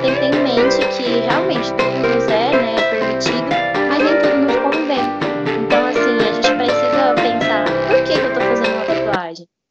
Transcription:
Already playing: upright bass C2, grand piano E3 E4
0.08 steel-string acoustic guitar G3 C4 E4, nylon-string guitar D5, high conga, claves, maracas
0.32 steel-string acoustic guitar C3 E3 G3 C4 E4, grand piano C4 C5, high bongo, high conga, short guiro, maracas
0.44 upright bass C3
0.56 grand piano G3 G4, steel-string acoustic guitar G3 C4 E4, nylon-string guitar C5, high bongo, high conga, short guiro, maracas
0.69 upright bass G2
0.81 muted steel-string acoustic guitar stroke, high bongo, high conga, long guiro, claves, maracas
1.05 upright bass C2, steel-string acoustic guitar G3 C4 E4, grand piano E4 E5, nylon-string guitar A#4, high bongo, high conga, maracas
1.29 steel-string acoustic guitar C3 E3 G3 C4 E4, grand piano C4 C5, high bongo, low bongo, high conga, short guiro, maracas
1.42 upright bass C2
1.55 grand piano G3 G4, high bongo, high conga, short guiro, maracas
1.77 upright bass C2, steel-string acoustic guitar C3 E3 G3 C4 E4, flute G4, nylon-string guitar C5, high bongo, high conga, long guiro, claves, maracas
2.03 steel-string acoustic guitar G3 C4 E4, grand piano C4 C5, flute G4, nylon-string guitar A#4, high conga, maracas
2.27 steel-string acoustic guitar C3 E3 G3 C4 E4, high bongo, high conga, short guiro, maracas
2.40 upright bass C3
2.52 steel-string acoustic guitar G3 C4 E4, grand piano E4 E5, flute A4, nylon-string guitar C5, high conga, short guiro, claves, maracas
2.64 upright bass G2
2.77 flute C5, nylon-string guitar E5, muted steel-string acoustic guitar stroke, high bongo, high conga, long guiro, maracas
3.01 upright bass C2, steel-string acoustic guitar G3 C4 E4, grand piano C4 C5, high conga, maracas
3.26 steel-string acoustic guitar C3 E3 G3 C4 E4, grand piano E3 E4, high bongo, low bongo, high conga, short guiro, claves, maracas
3.38 upright bass C2
3.51 flute D5, nylon-string guitar F5, high conga, short guiro, maracas
3.74 upright bass G1, steel-string acoustic guitar D3 G3 A#3 D4 G4, grand piano G3 G4, high bongo, high conga, long guiro, maracas
3.99 steel-string acoustic guitar A#3 D4 G4, flute A#4, nylon-string guitar D5, high conga, claves, maracas
4.23 steel-string acoustic guitar D3 G3 A#3 D4 G4, grand piano D4 D5, high bongo, high conga, short guiro, maracas
4.35 upright bass G2
4.48 grand piano A#3 A#4, steel-string acoustic guitar A#3 D4 G4, flute G4, nylon-string guitar C5, high bongo, high conga, short guiro, maracas
4.59 upright bass D2
4.72 muted steel-string acoustic guitar stroke, high bongo, high conga, long guiro, claves, maracas
4.96 upright bass G1, steel-string acoustic guitar A#3 D4 G4, flute F4, grand piano G4 G5, nylon-string guitar A#4, high bongo, high conga, maracas
5.20 steel-string acoustic guitar D3 G3 A#3 D4 G4, grand piano D4 D5, high bongo, low bongo, high conga, short guiro, maracas
5.33 upright bass C2
5.45 grand piano A4, high bongo, high conga, short guiro, maracas
5.70 upright bass D2, steel-string acoustic guitar D3 A3 D4 F4, flute A4, nylon-string guitar D5, high bongo, high conga, long guiro, claves, maracas
5.95 steel-string acoustic guitar A3 D4 F4, grand piano D4 D5, flute F4, nylon-string guitar A#4, high conga, maracas
6.19 steel-string acoustic guitar D3 A3 D4 F4, high bongo, high conga, short guiro, maracas
6.31 upright bass D3
6.43 steel-string acoustic guitar A3 D4 F4, grand piano F4 F5, flute A4, nylon-string guitar C5, high conga, short guiro, claves, maracas
6.56 upright bass A1
6.68 flute A4, nylon-string guitar D5, muted steel-string acoustic guitar stroke, high bongo, high conga, long guiro, maracas
6.92 upright bass D2, steel-string acoustic guitar A3 D4 F4, grand piano D4 D5, high conga, maracas
7.17 steel-string acoustic guitar D3 A3 D4 F4, grand piano F3 F4, flute D5, nylon-string guitar F5, high bongo, low bongo, high conga, short guiro, claves, maracas
7.29 upright bass G2
7.41 flute C5, nylon-string guitar E5, high conga, short guiro, maracas
7.66 upright bass C2, steel-string acoustic guitar C3 E3 G3 C4 E4, grand piano E3 E4, high bongo, high conga, long guiro, maracas
7.91 steel-string acoustic guitar G3 C4 E4, high conga, claves, maracas
8.15 steel-string acoustic guitar C3 E3 G3 C4 E4, grand piano C4 C5, high bongo, high conga, short guiro, maracas
8.27 upright bass C3
8.39 grand piano G3 G4, steel-string acoustic guitar G3 C4 E4, high bongo, high conga, short guiro, maracas
8.51 upright bass G2
8.64 muted steel-string acoustic guitar stroke, high bongo, high conga, long guiro, claves, maracas
8.88 upright bass C2, steel-string acoustic guitar G3 C4 E4, grand piano E4 E5, high bongo, high conga, maracas
9.13 steel-string acoustic guitar C3, grand piano C4 C5, high conga

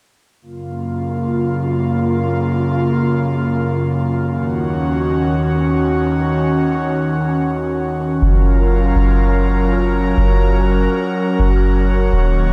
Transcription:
0.42 analog synth pad F#2 C#3 A#3 F4
4.32 analog synth pad D#2 D#3 C#4 F#4
8.22 808-style bass F#1, analog synth pad F#3 C#4 F4 A#4
8.95 808-style bass F#1
10.17 808-style bass F#1, analog synth pad F#4
11.39 808-style bass F#1
12.12 808-style bass D#1, analog synth pad D#3 A#3 C#5
12.49 808-style bass F#1

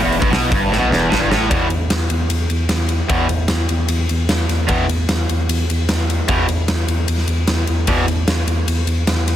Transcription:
0.01 tine electric piano E1, overdriven electric guitar E2
0.12 open hi-hat
0.20 tine electric piano G1, overdriven electric guitar G2, kick
0.30 tine electric piano B1, overdriven electric guitar B2, snare, open hi-hat
0.50 tine electric piano G1, overdriven electric guitar G2, kick, open hi-hat
0.69 tine electric piano A1, overdriven electric guitar A2, snare
0.79 tine electric piano B1, overdriven electric guitar B2
0.89 tine electric piano E1, overdriven electric guitar E2, snare
1.10 tine electric piano A1, overdriven electric guitar A2, snare
1.19 tine electric piano G1, overdriven electric guitar G2
1.29 tine electric piano A1, overdriven electric guitar A2, snare
1.49 overdriven electric guitar E2 B2 E3, tine electric piano E2, kick, ride
1.70 tine electric piano E2, ride
1.90 tine electric piano E2, snare, ride
2.10 tine electric piano E2, ride
2.29 tine electric piano E2, ride
2.49 tine electric piano E2, ride
2.69 tine electric piano E2, snare, ride
2.89 ride
3.09 overdriven electric guitar E2 B2 E3, tine electric piano E2, kick, ride
3.29 tine electric piano E2, ride
3.48 tine electric piano E2, snare, ride
3.69 tine electric piano E2, ride
3.88 tine electric piano E2, ride
4.09 tine electric piano E2, ride
4.29 tine electric piano E2, snare, ride
4.49 tine electric piano E2, snare, ride
4.68 overdriven electric guitar E2 B2 E3, tine electric piano E2, kick, ride
4.88 tine electric piano E2, ride
5.09 tine electric piano E2, snare, ride
5.29 tine electric piano E2, ride
5.48 tine electric piano E2, ride
5.70 tine electric piano E2, ride
5.89 tine electric piano E2, snare, ride
6.10 ride
6.28 overdriven electric guitar E2 B2 E3, tine electric piano E2, kick, ride
6.48 tine electric piano E2, ride
6.68 tine electric piano E2, snare, ride
6.88 tine electric piano E2, ride
7.08 tine electric piano E2, ride
7.18 snare
7.28 tine electric piano E2, ride
7.48 tine electric piano E2, snare, ride
7.67 tine electric piano E2, ride
7.87 overdriven electric guitar E2 B2 E3, tine electric piano E2, kick, ride
8.07 tine electric piano E2, ride
8.27 tine electric piano E2, snare, ride
8.47 tine electric piano E2, ride
8.67 tine electric piano E2, ride
8.87 tine electric piano E2, ride
9.06 tine electric piano E2, snare, ride
9.28 snare, ride

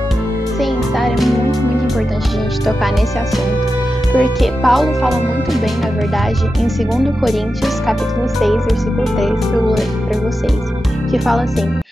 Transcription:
Already playing: saxophone section C#5
0.11 fingered electric bass A1, tine electric piano A2 A3 C4 E4 C5, saxophone section C4 A4, tonewheel organ A4 C5 E5 C6, kick, closed hi-hat
0.15 saxophone section E4
0.47 saxophone section C4, closed hi-hat
0.51 saxophone section E4 G4
0.82 fingered electric bass C2, closed hi-hat
1.17 fingered electric bass D2, tine electric piano D3 A3 D4 F#4 C5, tonewheel organ D5 F#5, snare, closed hi-hat
1.22 saxophone section A3 C4 F#4
1.54 closed hi-hat
1.89 fingered electric bass F#1, closed hi-hat
2.23 fingered electric bass G1, tine electric piano G2 A3 D4 G4 D5, tonewheel organ G4 G5 D6, kick, closed hi-hat
2.29 tine electric piano B2, saxophone section D4 G4
2.61 saxophone section B4, closed hi-hat
2.97 fingered electric bass B1, saxophone section C5, kick, closed hi-hat
3.32 fingered electric bass B1, saxophone section B4, snare, closed hi-hat
3.68 saxophone section B4, closed hi-hat
4.04 fingered electric bass B1, saxophone section B4, kick, closed hi-hat
4.39 fingered electric bass C2, tine electric piano C3 C4 E4 G4 D#5, tonewheel organ C5 E5 E6, kick, closed hi-hat
4.43 saxophone section E4 G4 C5
4.49 tine electric piano E5
4.76 closed hi-hat
5.11 fingered electric bass E2, closed hi-hat
5.47 fingered electric bass E2, snare
5.67 snare
5.83 high tom
6.01 mid tom
6.19 fingered electric bass E1, mid tom
6.37 floor tom
6.54 fingered electric bass F1, tine electric piano G3 A3 D4, tonewheel organ C4 F5 A5 D6, kick, closed hi-hat
6.91 closed hi-hat
7.25 fingered electric bass A1, closed hi-hat
7.62 fingered electric bass A1, tine electric piano D5, snare, closed hi-hat
7.98 tine electric piano C5, closed hi-hat
8.33 fingered electric bass F#1, tine electric piano B4, closed hi-hat
8.68 fingered electric bass G1, tine electric piano F3 A3 B3, tonewheel organ B4 G5, kick, closed hi-hat
8.99 tine electric piano G#4
9.06 tine electric piano A4, closed hi-hat
9.40 fingered electric bass B1, tine electric piano G4, closed hi-hat
9.76 fingered electric bass B1, snare, closed hi-hat
10.13 closed hi-hat
10.49 fingered electric bass B1, kick, closed hi-hat
10.84 fingered electric bass C2, tine electric piano E3 A#3 D4, tonewheel organ C5 A#5 E6, kick, closed hi-hat
11.21 closed hi-hat
11.56 fingered electric bass E2, closed hi-hat

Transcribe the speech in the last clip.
Sim, Sara, é muito, muito importante a gente tocar nesse assunto, porque Paulo fala muito bem, na verdade, em 2 Coríntios, capítulo 6, versículo 3, que eu vou ler aqui para vocês, que fala assim: